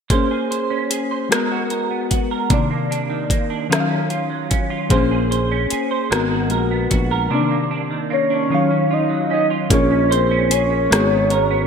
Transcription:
0.10 1.31 A#3 medium
0.10 1.31 G#4 soft
0.10 0.50 C5 medium
0.10 1.32 C5 soft
0.10 kick medium
0.10 closed hi-hat soft
0.14 1.32 C#4 medium
0.31 0.89 G#4 soft
0.51 1.10 C5 medium
0.51 closed hi-hat soft
0.70 1.39 C#4 soft
0.90 1.38 G#4 soft
0.90 closed hi-hat medium
1.11 1.31 C5 soft
1.29 2.50 G#3 medium
1.29 2.59 G#3 medium
1.29 2.52 B3 medium
1.29 2.51 F#4 soft
1.29 1.71 A#4 soft
1.29 2.51 A#4 soft
1.29 cross-stick medium
1.29 closed hi-hat medium
1.52 2.09 F#4 soft
1.70 2.31 A#4 medium
1.70 closed hi-hat soft
1.91 2.59 B3 soft
2.10 2.50 F#4 soft
2.10 kick medium
2.10 closed hi-hat medium
2.31 4.91 A#4 medium
2.50 3.70 C3 medium
2.50 3.71 A#3 soft
2.50 2.90 D4 medium
2.50 2.58 D4 soft
2.50 kick loud
2.50 closed hi-hat medium
2.54 3.72 D5 medium
2.59 3.68 D#3 soft
2.70 3.30 A#3 soft
2.91 3.49 D4 medium
2.91 closed hi-hat soft
3.10 3.69 D#3 medium
3.30 3.90 A#3 soft
3.30 kick medium
3.30 closed hi-hat medium
3.50 3.70 D4 soft
3.69 4.90 D#3 medium
3.69 4.98 D#3 medium
3.69 4.91 F#3 medium
3.69 4.91 C#4 medium
3.69 4.10 F4 medium
3.69 cross-stick medium
3.69 closed hi-hat medium
3.74 3.79 E5 medium
3.80 4.95 F5 medium
3.90 4.49 C#4 soft
4.10 4.69 F4 medium
4.10 closed hi-hat soft
4.30 4.90 F#3 soft
4.50 4.98 C#4 soft
4.50 kick medium
4.50 closed hi-hat medium
4.70 4.98 F4 medium
4.89 5.67 A#1 medium
4.89 6.10 A#3 medium
4.89 6.11 G#4 medium
4.89 5.30 C5 medium
4.89 6.11 C5 medium
4.89 kick loud
4.89 closed hi-hat medium
4.94 6.12 C#4 medium
5.11 5.70 G#4 soft
5.31 5.90 C5 soft
5.31 closed hi-hat soft
5.51 6.19 C#4 medium
5.71 6.19 G#4 soft
5.71 muted fretless electric bass stroke soft
5.71 closed hi-hat medium
5.91 6.11 C5 soft
6.11 6.52 G#1 medium
6.11 7.39 G#3 medium
6.11 7.31 G#3 medium
6.11 7.31 F#4 medium
6.11 6.51 A#4 medium
6.11 7.32 A#4 medium
6.11 cross-stick medium
6.11 closed hi-hat medium
6.15 7.33 B3 medium
6.31 6.89 F#4 soft
6.50 6.87 A#1 medium
6.50 7.11 A#4 soft
6.50 closed hi-hat soft
6.71 7.39 B3 soft
6.90 7.28 A#1 medium
6.90 7.30 F#4 soft
6.90 kick medium
6.90 closed hi-hat medium
7.11 10.10 A#4 medium
7.30 8.50 C3 medium
7.30 8.51 A#3 medium
7.30 7.70 D4 medium
7.30 8.53 D4 medium
7.39 8.49 D#3 soft
7.51 8.10 A#3 soft
7.71 8.29 D4 medium
7.91 8.49 D#3 medium
8.10 8.70 A#3 medium
8.10 8.95 C#5 loud
8.30 8.50 D4 medium
8.50 9.70 D#3 medium
8.50 9.79 D#3 medium
8.50 9.72 F#3 medium
8.50 9.71 C#4 soft
8.50 8.90 F4 medium
8.54 9.72 F5 medium
8.71 9.29 C#4 soft
8.91 9.49 F4 medium
8.91 9.32 D#5 medium
9.10 9.70 F#3 medium
9.30 9.78 C#4 medium
9.30 9.47 D#5 loud
9.50 9.78 F4 medium
9.70 10.87 A#1 medium
9.70 10.90 A#3 medium
9.70 10.91 G#4 soft
9.70 10.91 A#4 soft
9.70 10.15 C#5 loud
9.70 kick loud
9.70 closed hi-hat medium
9.74 10.92 C#4 medium
9.90 10.30 C#4 soft
10.11 10.99 C5 medium
10.11 10.54 C5 loud
10.11 closed hi-hat soft
10.31 10.69 C#4 medium
10.51 10.99 G#4 soft
10.51 11.66 C#5 loud
10.51 closed hi-hat medium
10.70 10.98 C#4 soft
10.90 11.66 G#1 medium
10.90 11.66 G#3 medium
10.90 11.66 F#4 soft
10.90 11.66 G#4 soft
10.90 cross-stick medium
10.90 closed hi-hat medium
10.95 11.66 B3 medium
11.10 11.49 B3 soft
11.30 11.66 A#4 medium
11.30 closed hi-hat soft
11.51 11.66 B3 medium

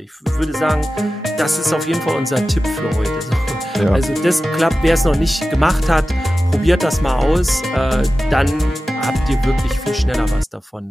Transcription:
0.26 0.41 D#3 medium
0.26 kick loud
0.26 cabasa soft
0.42 cabasa soft
0.54 0.68 C4 medium
0.69 0.81 C4 medium
0.69 kick medium
0.69 cabasa medium
0.83 cabasa soft
0.97 1.04 G#3 medium
0.97 cabasa soft
1.24 1.36 D#4 medium
1.24 cabasa medium
1.38 1.64 D#3 medium
1.38 cabasa soft
1.54 cabasa soft
1.65 1.80 D#3 medium
1.81 cabasa medium
1.93 2.07 C4 medium
1.93 cabasa soft
2.08 2.20 C4 medium
2.08 cabasa soft
2.36 2.43 G#3 medium
2.36 cabasa medium
2.49 kick loud
2.49 cabasa soft
2.64 2.75 D#4 medium
2.64 cabasa soft
2.77 3.03 D#3 medium
2.92 kick medium
2.92 cabasa medium
3.05 3.19 D#3 medium
3.05 cabasa soft
3.21 cabasa soft
3.32 3.46 C4 medium
3.32 kick medium
3.47 3.59 C4 medium
3.47 cabasa medium
3.61 cabasa medium
3.75 3.82 G#3 medium
3.75 cabasa soft
3.88 kick loud
4.03 4.14 D#4 medium
4.03 cabasa medium
4.16 4.42 D#3 medium
4.16 cabasa medium
4.31 cabasa soft
4.44 4.58 D#3 medium
4.59 cabasa medium
4.71 5.32 F1 medium
4.71 4.84 C4 medium
4.71 kick loud
4.71 cabasa medium
4.87 4.98 C4 loud
4.87 cabasa soft
5.14 5.21 G#3 loud
5.14 kick medium
5.14 cabasa medium
5.27 cabasa soft
5.41 5.53 D#4 medium
5.41 cabasa soft
5.54 5.63 C2 medium
5.54 5.81 D#3 medium
5.70 6.02 F1 medium
5.70 cabasa medium
5.82 5.97 D#3 medium
5.82 cabasa medium
5.98 cabasa soft
6.09 6.19 C2 medium
6.09 6.24 C4 medium
6.25 6.57 F2 medium
6.25 6.37 C4 medium
6.25 cabasa medium
6.38 cabasa medium
6.52 6.60 G#3 medium
6.52 cabasa soft
6.65 6.74 C2 medium
6.80 6.92 D#4 medium
6.80 cabasa medium
6.92 7.54 F1 medium
6.92 7.20 D#3 medium
6.92 kick loud
6.92 cabasa medium
7.09 cabasa soft
7.21 7.35 D#3 medium
7.36 kick loud
7.36 cabasa medium
7.48 7.62 C4 medium
7.48 cabasa soft
7.64 7.76 C4 medium
7.64 cabasa soft
7.76 7.85 C2 loud
7.76 kick medium
7.91 8.33 F1 medium
7.91 7.99 G#3 medium
7.91 cabasa medium
8.04 cabasa medium
8.19 8.31 D#4 medium
8.19 cabasa soft
8.31 8.50 F2 medium
8.31 8.59 D#3 medium
8.31 kick medium
8.47 cabasa medium
8.59 8.69 A#1 loud
8.59 8.75 D#3 medium
8.59 cabasa medium
8.76 cabasa soft
8.88 9.01 C4 loud
9.03 9.15 C4 medium
9.03 cabasa medium
9.15 9.76 F1 medium
9.15 9.30 D#3 medium
9.15 kick loud
9.15 cabasa medium
9.31 cabasa soft
9.43 9.57 C4 medium
9.58 9.70 C4 medium
9.58 kick loud
9.58 cabasa medium
9.71 cross-stick medium
9.71 cabasa soft
9.86 9.93 G#3 medium
9.86 cabasa soft
9.98 10.08 C2 loud
10.13 10.44 F1 medium
10.13 10.25 D#4 medium
10.13 cabasa medium
10.27 10.44 D#3 medium
10.27 cabasa soft

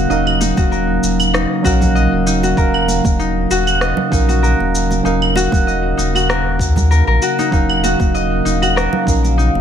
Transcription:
0.00 9.61 C#3 medium
0.00 0.08 F#3 medium
0.00 7.52 F#3 medium
0.00 9.61 A#3 medium
0.00 0.09 C#4 medium
0.00 0.10 D#4 medium
0.00 0.40 D#4 medium
0.00 9.61 D#4 medium
0.00 0.57 F#4 loud
0.00 0.12 A#4 medium
0.00 0.71 A#4 medium
0.00 0.11 F5 medium
0.08 0.52 D#1 loud
0.08 1.60 F#3 medium
0.08 1.61 C#4 medium
0.08 1.61 D#4 medium
0.08 1.88 D#5 medium
0.08 1.62 F5 medium
0.08 shaker soft
0.12 1.63 A#4 medium
0.27 claves medium
0.40 1.33 D#4 medium
0.40 muted conga medium
0.40 shaker medium
0.57 0.98 D#1 loud
0.57 1.64 F#4 medium
0.57 kick loud
0.57 high conga medium
0.57 low conga medium
0.57 shaker soft
0.71 2.57 A#4 medium
0.71 shaker soft
1.03 1.45 D#1 medium
1.03 shaker medium
1.20 claves medium
1.20 shaker soft
1.33 2.26 D#4 medium
1.33 cross-stick medium
1.33 shaker soft
1.62 2.07 A#1 medium
1.62 2.53 F#3 loud
1.62 2.54 C#4 medium
1.62 2.54 D#4 medium
1.62 2.43 F#4 loud
1.62 2.55 F5 medium
1.62 kick loud
1.62 shaker medium
1.67 2.55 A#4 loud
1.81 kick medium
1.81 muted conga medium
1.81 low conga medium
1.81 shaker soft
1.95 3.74 D#5 medium
1.95 shaker soft
2.12 2.53 D#1 medium
2.27 3.19 D#4 medium
2.27 shaker medium
2.43 3.50 F#4 medium
2.43 muted conga medium
2.43 shaker soft
2.55 3.00 D#1 medium
2.55 4.08 F#3 medium
2.55 4.08 C#4 medium
2.55 4.09 D#4 medium
2.55 4.42 A#4 medium
2.55 4.09 F5 medium
2.55 kick loud
2.55 shaker soft
2.59 4.10 A#4 medium
2.74 claves medium
2.88 muted conga medium
2.88 shaker medium
3.04 3.46 D#1 loud
3.04 kick loud
3.04 high conga medium
3.04 shaker soft
3.19 4.12 D#4 medium
3.19 shaker soft
3.50 3.93 D#1 medium
3.50 4.28 F#4 medium
3.50 high conga soft
3.50 shaker medium
3.67 claves medium
3.67 shaker soft
3.81 5.60 D#5 medium
3.81 cross-stick medium
3.81 shaker soft
3.97 low conga loud
4.10 4.54 A#1 medium
4.10 5.01 F#3 medium
4.10 5.01 C#4 medium
4.10 5.01 D#4 medium
4.10 5.04 D#4 medium
4.10 5.03 A#4 medium
4.10 5.02 F5 medium
4.10 kick loud
4.10 shaker medium
4.28 5.35 F#4 medium
4.28 muted conga soft
4.28 shaker soft
4.43 6.29 A#4 medium
4.43 shaker soft
4.59 5.00 D#1 medium
4.59 muted conga soft
4.75 shaker medium
4.91 muted conga soft
4.91 high conga medium
4.91 shaker soft
5.03 5.47 D#1 medium
5.03 6.55 F#3 medium
5.03 6.56 C#4 medium
5.03 6.56 D#4 medium
5.03 5.97 D#4 medium
5.03 6.57 A#4 medium
5.03 6.57 F5 medium
5.03 shaker soft
5.22 claves medium
5.36 6.14 F#4 medium
5.36 muted conga medium
5.36 shaker medium
5.52 5.93 D#1 loud
5.52 kick loud
5.52 high conga medium
5.52 low conga medium
5.52 shaker soft
5.67 7.45 D#5 medium
5.67 shaker soft
5.97 6.61 D#1 medium
5.97 7.38 D#4 medium
5.97 high conga soft
5.97 shaker medium
6.14 7.22 F#4 medium
6.14 high conga soft
6.14 claves medium
6.14 shaker soft
6.29 6.90 A#4 medium
6.29 cross-stick medium
6.29 shaker soft
6.59 7.02 D#2 medium
6.59 kick loud
6.59 shaker medium
6.76 kick medium
6.76 muted conga soft
6.76 low conga medium
6.76 shaker soft
6.91 7.07 A#4 medium
6.91 shaker soft
7.07 7.19 A#1 medium
7.07 8.76 A#4 medium
7.22 7.83 F#4 medium
7.22 shaker medium
7.39 7.52 D#4 medium
7.39 muted conga soft
7.39 shaker soft
7.51 7.95 D#1 medium
7.51 9.03 F#3 medium
7.51 9.03 C#4 medium
7.51 9.04 D#4 medium
7.51 8.45 D#4 medium
7.51 9.05 A#4 medium
7.51 9.61 F5 medium
7.51 9.04 F5 medium
7.51 kick loud
7.51 shaker soft
7.69 claves medium
7.83 8.62 F#4 medium
7.83 muted conga medium
7.83 shaker medium
7.99 8.40 D#1 medium
7.99 kick loud
7.99 high conga medium
7.99 shaker soft
8.14 9.61 D#5 medium
8.14 shaker soft
8.45 8.87 D#1 medium
8.45 9.37 D#4 medium
8.45 high conga soft
8.45 shaker medium
8.62 9.61 F#4 medium
8.62 claves medium
8.62 shaker soft
8.76 9.61 A#4 medium
8.76 cross-stick medium
8.76 shaker soft
8.93 low conga medium
9.05 9.49 A#1 medium
9.05 9.61 F#3 medium
9.05 9.61 C#4 medium
9.05 9.61 D#4 medium
9.05 9.61 F5 medium
9.05 kick loud
9.05 shaker medium
9.09 9.61 A#4 medium
9.25 muted conga soft
9.25 shaker soft
9.38 9.61 D#4 medium
9.38 shaker soft
9.54 9.61 D#1 medium
9.54 muted conga soft

